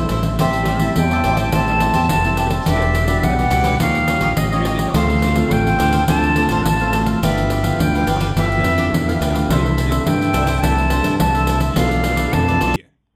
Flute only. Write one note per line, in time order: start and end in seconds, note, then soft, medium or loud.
0.40 0.93 E5 medium
0.96 1.55 G5 loud
1.53 2.09 A5 loud
2.10 2.50 A5 medium
2.67 3.26 E5 medium
3.24 3.81 F#5 medium
3.81 4.39 F5 medium
4.37 4.80 D#5 medium
4.95 5.54 F5 medium
5.52 6.08 G5 loud
6.09 6.61 A5 medium
6.66 6.97 A5 medium
7.23 7.81 E5 medium
7.80 8.08 G5 medium
8.36 9.18 E5 loud
9.49 10.08 E5 medium
10.06 10.63 G5 medium
10.62 11.19 A5 medium
11.20 11.60 A5 medium
11.76 12.35 F5 medium
12.33 12.76 A5 medium